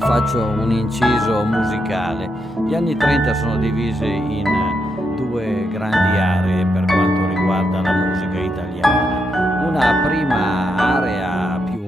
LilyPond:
\new Staff \with { instrumentName = "Grand piano" } { \time 3/4 \key d \lydian \tempo 4 = 61 << { <e'' cis''' e'''>4 <gis'' e''' gis'''>8 <fis'' fis'''>4. | <a'' fis''' a'''>4. <b'' b'''>4. | <a'' fis''' a'''>4 <cis''' a''' cis''''>8 <b'' b'''>8 <a'' fis''' a'''>8 r8 | <gis'' d''' gis'''>8 <fis'' fis'''>8 <a'' fis''' a'''>8 <gis'' gis'''>8 <fis'' d''' fis'''>4 | } \\ { cis,8 <a e'>8 e'8 <a e'>8 e'8 <a e'>8 | d,8 <a fis'>8 <d' fis'>8 <a fis'>8 <d' fis'>8 <a fis'>8 | fis,8 <fis fis'>8 <d' fis'>8 <fis fis'>8 <d' fis'>8 <fis fis'>8 | b,,8 <fis fis'>8 <d' fis'>8 <fis fis'>8 <d' fis'>8 <fis fis'>8 | } >> }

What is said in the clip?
faccio un inciso musicale. Gli anni 30 sono divisi in eh, due grandi aree per quanto riguarda la musica italiana. Una prima area più